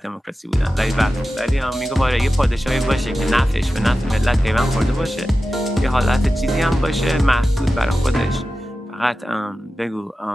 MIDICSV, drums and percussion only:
0, 0, Header, 1, 2, 480
1, 0, Start_track
1, 0, Key_signature, -4, "minor"
1, 0, Tempo, 476190
1, 533, Time_signature, 4, 2, 24, 8
1, 10131, End_track
2, 0, Start_track
2, 0, Title_t, "Drums"
2, 533, Note_on_c, 9, 42, 57
2, 535, Note_on_c, 9, 36, 118
2, 536, Note_on_c, 9, 70, 72
2, 634, Note_off_c, 9, 42, 0
2, 635, Note_off_c, 9, 36, 0
2, 637, Note_off_c, 9, 70, 0
2, 661, Note_on_c, 9, 70, 42
2, 761, Note_off_c, 9, 70, 0
2, 773, Note_on_c, 9, 46, 112
2, 874, Note_off_c, 9, 46, 0
2, 909, Note_on_c, 9, 42, 68
2, 909, Note_on_c, 9, 70, 72
2, 1009, Note_off_c, 9, 42, 0
2, 1009, Note_off_c, 9, 70, 0
2, 1010, Note_on_c, 9, 70, 69
2, 1014, Note_on_c, 9, 42, 57
2, 1015, Note_on_c, 9, 36, 118
2, 1016, Note_on_c, 9, 38, 127
2, 1111, Note_off_c, 9, 70, 0
2, 1115, Note_off_c, 9, 36, 0
2, 1115, Note_off_c, 9, 42, 0
2, 1117, Note_off_c, 9, 38, 0
2, 1150, Note_on_c, 9, 70, 42
2, 1250, Note_off_c, 9, 70, 0
2, 1254, Note_on_c, 9, 46, 96
2, 1355, Note_off_c, 9, 46, 0
2, 1386, Note_on_c, 9, 70, 77
2, 1389, Note_on_c, 9, 42, 69
2, 1487, Note_off_c, 9, 70, 0
2, 1489, Note_off_c, 9, 42, 0
2, 1493, Note_on_c, 9, 70, 64
2, 1494, Note_on_c, 9, 36, 111
2, 1494, Note_on_c, 9, 42, 52
2, 1594, Note_off_c, 9, 70, 0
2, 1595, Note_off_c, 9, 36, 0
2, 1595, Note_off_c, 9, 42, 0
2, 1623, Note_on_c, 9, 70, 39
2, 1724, Note_off_c, 9, 70, 0
2, 1733, Note_on_c, 9, 46, 115
2, 1834, Note_off_c, 9, 46, 0
2, 1869, Note_on_c, 9, 42, 70
2, 1869, Note_on_c, 9, 70, 78
2, 1969, Note_off_c, 9, 42, 0
2, 1969, Note_off_c, 9, 70, 0
2, 1974, Note_on_c, 9, 36, 117
2, 1974, Note_on_c, 9, 42, 55
2, 1974, Note_on_c, 9, 70, 59
2, 1976, Note_on_c, 9, 38, 127
2, 2075, Note_off_c, 9, 36, 0
2, 2075, Note_off_c, 9, 42, 0
2, 2075, Note_off_c, 9, 70, 0
2, 2077, Note_off_c, 9, 38, 0
2, 2119, Note_on_c, 9, 70, 40
2, 2214, Note_on_c, 9, 46, 92
2, 2219, Note_off_c, 9, 70, 0
2, 2315, Note_off_c, 9, 46, 0
2, 2349, Note_on_c, 9, 42, 66
2, 2350, Note_on_c, 9, 70, 85
2, 2450, Note_off_c, 9, 42, 0
2, 2450, Note_off_c, 9, 70, 0
2, 2450, Note_on_c, 9, 70, 66
2, 2454, Note_on_c, 9, 36, 127
2, 2455, Note_on_c, 9, 42, 54
2, 2551, Note_off_c, 9, 70, 0
2, 2555, Note_off_c, 9, 36, 0
2, 2555, Note_off_c, 9, 42, 0
2, 2583, Note_on_c, 9, 70, 39
2, 2684, Note_off_c, 9, 70, 0
2, 2694, Note_on_c, 9, 46, 113
2, 2696, Note_on_c, 9, 38, 42
2, 2795, Note_off_c, 9, 46, 0
2, 2797, Note_off_c, 9, 38, 0
2, 2829, Note_on_c, 9, 42, 66
2, 2831, Note_on_c, 9, 70, 90
2, 2930, Note_off_c, 9, 42, 0
2, 2932, Note_off_c, 9, 70, 0
2, 2934, Note_on_c, 9, 36, 121
2, 2935, Note_on_c, 9, 42, 57
2, 2935, Note_on_c, 9, 70, 64
2, 2937, Note_on_c, 9, 38, 127
2, 3035, Note_off_c, 9, 36, 0
2, 3035, Note_off_c, 9, 70, 0
2, 3036, Note_off_c, 9, 42, 0
2, 3038, Note_off_c, 9, 38, 0
2, 3073, Note_on_c, 9, 70, 44
2, 3174, Note_off_c, 9, 70, 0
2, 3174, Note_on_c, 9, 46, 95
2, 3275, Note_off_c, 9, 46, 0
2, 3306, Note_on_c, 9, 70, 78
2, 3309, Note_on_c, 9, 42, 63
2, 3406, Note_off_c, 9, 70, 0
2, 3410, Note_off_c, 9, 42, 0
2, 3413, Note_on_c, 9, 70, 65
2, 3414, Note_on_c, 9, 36, 123
2, 3415, Note_on_c, 9, 42, 54
2, 3514, Note_off_c, 9, 70, 0
2, 3515, Note_off_c, 9, 36, 0
2, 3515, Note_off_c, 9, 42, 0
2, 3540, Note_on_c, 9, 70, 41
2, 3641, Note_off_c, 9, 70, 0
2, 3654, Note_on_c, 9, 36, 65
2, 3654, Note_on_c, 9, 46, 117
2, 3755, Note_off_c, 9, 36, 0
2, 3755, Note_off_c, 9, 46, 0
2, 3789, Note_on_c, 9, 42, 69
2, 3790, Note_on_c, 9, 70, 76
2, 3886, Note_off_c, 9, 70, 0
2, 3886, Note_on_c, 9, 70, 76
2, 3889, Note_off_c, 9, 42, 0
2, 3894, Note_on_c, 9, 36, 116
2, 3894, Note_on_c, 9, 42, 57
2, 3896, Note_on_c, 9, 38, 127
2, 3987, Note_off_c, 9, 70, 0
2, 3995, Note_off_c, 9, 36, 0
2, 3995, Note_off_c, 9, 42, 0
2, 3997, Note_off_c, 9, 38, 0
2, 4031, Note_on_c, 9, 70, 41
2, 4132, Note_off_c, 9, 70, 0
2, 4133, Note_on_c, 9, 46, 93
2, 4234, Note_off_c, 9, 46, 0
2, 4266, Note_on_c, 9, 70, 82
2, 4269, Note_on_c, 9, 42, 69
2, 4367, Note_off_c, 9, 70, 0
2, 4370, Note_off_c, 9, 42, 0
2, 4373, Note_on_c, 9, 42, 52
2, 4374, Note_on_c, 9, 36, 127
2, 4375, Note_on_c, 9, 70, 74
2, 4474, Note_off_c, 9, 42, 0
2, 4475, Note_off_c, 9, 36, 0
2, 4476, Note_off_c, 9, 70, 0
2, 4501, Note_on_c, 9, 70, 42
2, 4602, Note_off_c, 9, 70, 0
2, 4613, Note_on_c, 9, 46, 117
2, 4714, Note_off_c, 9, 46, 0
2, 4747, Note_on_c, 9, 42, 65
2, 4756, Note_on_c, 9, 70, 86
2, 4848, Note_off_c, 9, 42, 0
2, 4849, Note_off_c, 9, 70, 0
2, 4849, Note_on_c, 9, 70, 66
2, 4854, Note_on_c, 9, 36, 127
2, 4854, Note_on_c, 9, 42, 53
2, 4855, Note_on_c, 9, 38, 125
2, 4949, Note_off_c, 9, 70, 0
2, 4954, Note_off_c, 9, 42, 0
2, 4955, Note_off_c, 9, 36, 0
2, 4956, Note_off_c, 9, 38, 0
2, 4980, Note_on_c, 9, 70, 40
2, 5080, Note_off_c, 9, 70, 0
2, 5093, Note_on_c, 9, 46, 95
2, 5194, Note_off_c, 9, 46, 0
2, 5228, Note_on_c, 9, 42, 66
2, 5229, Note_on_c, 9, 70, 82
2, 5329, Note_off_c, 9, 42, 0
2, 5330, Note_off_c, 9, 70, 0
2, 5334, Note_on_c, 9, 36, 127
2, 5334, Note_on_c, 9, 42, 53
2, 5336, Note_on_c, 9, 70, 72
2, 5435, Note_off_c, 9, 36, 0
2, 5435, Note_off_c, 9, 42, 0
2, 5437, Note_off_c, 9, 70, 0
2, 5467, Note_on_c, 9, 70, 46
2, 5568, Note_off_c, 9, 70, 0
2, 5574, Note_on_c, 9, 46, 115
2, 5674, Note_off_c, 9, 46, 0
2, 5703, Note_on_c, 9, 70, 83
2, 5709, Note_on_c, 9, 42, 69
2, 5804, Note_off_c, 9, 70, 0
2, 5810, Note_off_c, 9, 42, 0
2, 5812, Note_on_c, 9, 70, 72
2, 5814, Note_on_c, 9, 36, 119
2, 5814, Note_on_c, 9, 42, 55
2, 5816, Note_on_c, 9, 38, 127
2, 5913, Note_off_c, 9, 70, 0
2, 5915, Note_off_c, 9, 36, 0
2, 5915, Note_off_c, 9, 42, 0
2, 5917, Note_off_c, 9, 38, 0
2, 5948, Note_on_c, 9, 70, 40
2, 6048, Note_off_c, 9, 70, 0
2, 6054, Note_on_c, 9, 46, 93
2, 6155, Note_off_c, 9, 46, 0
2, 6189, Note_on_c, 9, 42, 66
2, 6189, Note_on_c, 9, 70, 80
2, 6289, Note_off_c, 9, 42, 0
2, 6289, Note_off_c, 9, 70, 0
2, 6293, Note_on_c, 9, 70, 75
2, 6294, Note_on_c, 9, 36, 125
2, 6294, Note_on_c, 9, 42, 50
2, 6393, Note_off_c, 9, 70, 0
2, 6395, Note_off_c, 9, 36, 0
2, 6395, Note_off_c, 9, 42, 0
2, 6429, Note_on_c, 9, 70, 41
2, 6530, Note_off_c, 9, 70, 0
2, 6535, Note_on_c, 9, 46, 114
2, 6537, Note_on_c, 9, 38, 39
2, 6636, Note_off_c, 9, 46, 0
2, 6638, Note_off_c, 9, 38, 0
2, 6667, Note_on_c, 9, 70, 84
2, 6669, Note_on_c, 9, 42, 64
2, 6767, Note_off_c, 9, 70, 0
2, 6770, Note_off_c, 9, 42, 0
2, 6774, Note_on_c, 9, 36, 122
2, 6774, Note_on_c, 9, 42, 55
2, 6775, Note_on_c, 9, 70, 67
2, 6776, Note_on_c, 9, 38, 122
2, 6875, Note_off_c, 9, 36, 0
2, 6875, Note_off_c, 9, 42, 0
2, 6876, Note_off_c, 9, 70, 0
2, 6877, Note_off_c, 9, 38, 0
2, 6907, Note_on_c, 9, 70, 43
2, 7008, Note_off_c, 9, 70, 0
2, 7014, Note_on_c, 9, 46, 97
2, 7115, Note_off_c, 9, 46, 0
2, 7150, Note_on_c, 9, 42, 62
2, 7151, Note_on_c, 9, 70, 87
2, 7251, Note_off_c, 9, 42, 0
2, 7252, Note_off_c, 9, 70, 0
2, 7254, Note_on_c, 9, 36, 120
2, 7254, Note_on_c, 9, 70, 72
2, 7255, Note_on_c, 9, 42, 50
2, 7354, Note_off_c, 9, 70, 0
2, 7355, Note_off_c, 9, 36, 0
2, 7356, Note_off_c, 9, 42, 0
2, 7387, Note_on_c, 9, 70, 43
2, 7487, Note_off_c, 9, 70, 0
2, 7494, Note_on_c, 9, 36, 61
2, 7495, Note_on_c, 9, 46, 119
2, 7595, Note_off_c, 9, 36, 0
2, 7596, Note_off_c, 9, 46, 0
2, 7629, Note_on_c, 9, 42, 63
2, 7629, Note_on_c, 9, 70, 73
2, 7730, Note_off_c, 9, 42, 0
2, 7730, Note_off_c, 9, 70, 0
2, 7733, Note_on_c, 9, 70, 69
2, 7734, Note_on_c, 9, 36, 121
2, 7734, Note_on_c, 9, 42, 51
2, 7736, Note_on_c, 9, 38, 119
2, 7834, Note_off_c, 9, 70, 0
2, 7835, Note_off_c, 9, 36, 0
2, 7835, Note_off_c, 9, 42, 0
2, 7837, Note_off_c, 9, 38, 0
2, 7866, Note_on_c, 9, 70, 38
2, 7966, Note_off_c, 9, 70, 0
2, 7974, Note_on_c, 9, 46, 97
2, 8075, Note_off_c, 9, 46, 0
2, 8108, Note_on_c, 9, 42, 61
2, 8117, Note_on_c, 9, 70, 88
2, 8209, Note_off_c, 9, 42, 0
2, 8215, Note_on_c, 9, 38, 111
2, 8215, Note_on_c, 9, 39, 94
2, 8215, Note_on_c, 9, 43, 105
2, 8217, Note_off_c, 9, 70, 0
2, 8315, Note_off_c, 9, 38, 0
2, 8315, Note_off_c, 9, 39, 0
2, 8315, Note_off_c, 9, 43, 0
2, 10131, End_track
0, 0, End_of_file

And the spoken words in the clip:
دموکراسی بودن ولی بحث بود. ولی هم میگه آره یه پادشاهی باشه که نفعش به نفع ملت پیوند خورده باشه یه حالت چیزی هم باشه محدود برای خودش. فقط بگو